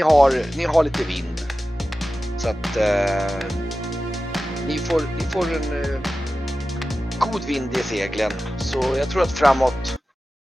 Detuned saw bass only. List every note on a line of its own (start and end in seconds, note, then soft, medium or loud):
0.10 0.93 A#1 loud
0.95 1.78 A#1 loud
1.80 2.63 A#1 loud
2.65 3.49 A#1 loud
3.50 4.34 A#1 loud
4.35 5.19 A#1 loud
5.20 6.04 A#1 loud
6.05 6.89 C#2 loud
6.90 7.74 A#1 loud
7.75 8.59 A#1 loud
8.61 9.44 A#1 loud
9.46 9.96 A#1 loud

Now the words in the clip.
har, ni har lite vind. Så att eh, ni, får, ni får en eh, god vind i seglen. Så jag tror att framåt